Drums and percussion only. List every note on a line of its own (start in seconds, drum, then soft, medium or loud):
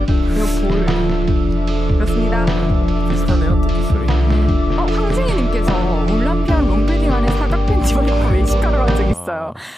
0.08 kick loud
0.08 ride medium
0.48 ride medium
0.70 snare soft
0.87 snare loud
0.87 ride medium
0.87 tabla na medium
1.10 snare soft
1.28 kick medium
1.28 ride medium
1.67 ride medium
1.90 kick medium
2.07 ride medium
2.47 snare loud
2.47 ride medium
2.47 tabla na medium
2.70 kick medium
2.88 ride medium
3.10 snare soft
3.28 kick loud
3.28 open hi-hat medium
3.50 kick loud
3.69 ride medium
3.90 kick medium
4.08 snare loud
4.08 ride medium
4.08 tabla na medium
4.30 snare medium
4.48 kick medium
4.48 ride medium
4.70 snare soft
4.88 ride medium
5.10 snare medium
5.28 snare medium
5.28 ride medium
5.67 snare loud
5.67 ride medium
5.67 tabla na medium
6.08 ride medium
6.48 kick loud
6.48 ride medium
6.88 ride medium
7.10 snare soft
7.27 snare loud
7.27 ride medium
7.27 tabla na medium
7.50 snare soft
7.68 kick medium
7.68 ride medium
8.08 ride medium
8.30 kick medium
8.48 ride medium
8.88 snare loud
8.88 ride medium
8.88 tabla na medium
9.10 kick medium